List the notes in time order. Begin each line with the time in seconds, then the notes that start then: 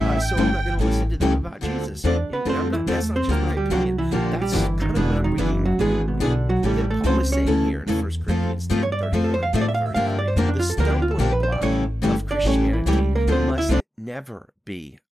Already playing: A1 C#3 E3 G3 A3 C#4 E4 G4 A4 E5
0.20 G5
0.36 G1 C#3 E3 G3 A3 C#4 E4 G4 A4
0.77 A1 C#3 E3 G3 A3 C#4 E4 A4
0.82 G4
1.20 C#2 C#3 E3 G3 A3 C#4 E4 G4 A4
1.46 muted upright bass stroke
1.62 D2 D3 F3 A3 C4 D4 F4 A4
2.04 E2 D3 F3 A3 C4 D4 F4 A4 D5
2.30 B3 B4, muted upright bass stroke
2.45 F2 D3 F3 A3 C4 D4 F4 A4
2.50 C5
2.73 E3 E4
2.87 E2 D3 F3 A3 C4 D4 F4 A4
2.91 A3
3.16 C4 C5
3.28 D2 D3 F3 A#3 D4 G4 A#4
3.32 A#3
3.57 G3 G4
3.70 C2 D3 F3 F#3 A#3 D4 F#4 G4
3.98 E3 E4
4.11 A#1 D3 F3 A#3 D4 F4 G4
4.41 G3 G4
4.54 G1 D3 E3 F3 A#3 D4 E4 G4
4.82 D#3 D#4
4.95 E1 D3 E3 B3 D4 G#4 B4
5.24 D#3 D#4
5.37 F#1 E3 B3 D4 E4 G#4 B4
5.65 F#3 F#4
5.78 G#1 E3 G#3 B3 D4 G#4 B4
6.08 B2 B3
6.20 B1 E3 B3 D4 G#4 B4
6.24 D3
6.49 F#3 F#4
6.62 A1 C#3 E3 G3 A3 C#4 E4 G4 A4
6.90 A3 A4
7.04 C#2 C#3 E3 A3 C4 C#4 E4 A4 C5
7.32 C#4 C#5
7.45 D2 C#3 E3 A3 C#4 E4 A4
7.87 E2 C#3 E3 A3 C#4 E4 A4
8.28 F2 F3 A3 C4 F4 A4
8.70 G2 F3 A3 C4 F4 A4
8.83 C#5
8.92 D5
9.03 E5
9.12 F2 F3 A3 C4 F4 A4 F5
9.24 A4
9.34 C5
9.43 F5
9.53 A2 F3 A3 C4 F4 A4 E5
9.61 D5
9.68 E5
9.74 F5
9.86 E5
9.94 G2 D3 F3 A#3 D4 G4 F5
10.07 E5
10.19 D5
10.28 C5
10.36 F2 D3 F3 A#3 D4 G4 A#4
10.48 D4
10.59 F4
10.70 A4
10.78 D2 D3 F3 A#3 D4 G4 A#4
10.90 D4
11.02 F4
11.11 A4
11.18 A#1 D3 F3 A#3 D4 G4 A#4
11.32 B4
11.43 C5
11.52 D5
11.61 A1 C#3 E3 G3 A3 C#4 E4 G4 A4 C#5
12.02 G1 C#3 E3 G3 A3 C#4 E4 G4 A4
12.31 D4 D5
12.43 A1 C#3 E3 G3 A3 C#4 E4 G4 A4
12.48 C#4 C#5
12.73 E3 E4
12.86 C#2 C#3 E3 G3 A3 C#4 E4 G4 A4
13.15 A#3 A#4
13.26 D2 D3 F3 A3 C4 D4 F4 A4
13.32 C4 C5
13.58 E4 E5
13.69 C2 D3 F3 A3 C4 D4 F4 A4
13.73 D4 D5